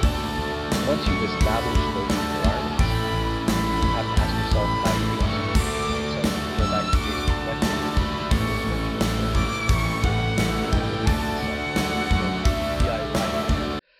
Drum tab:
CC |----------------|----------------|x---------------|----------------|
HH |o---o---o---o---|o---o---o---o---|----o---o---o---|o---o---o---o---|
SD |----o-------oo--|----o-------oo--|----o-------oo--|----o-------oo--|
BD |o-----o-o-o---o-|o-----o-o-o---o-|o-----o-o-o---o-|o-----o-o-o---o-|

CC |----------------|
HH |o---o---o---o---|
SD |----o-------oo--|
BD |o-----o-o-o---o-|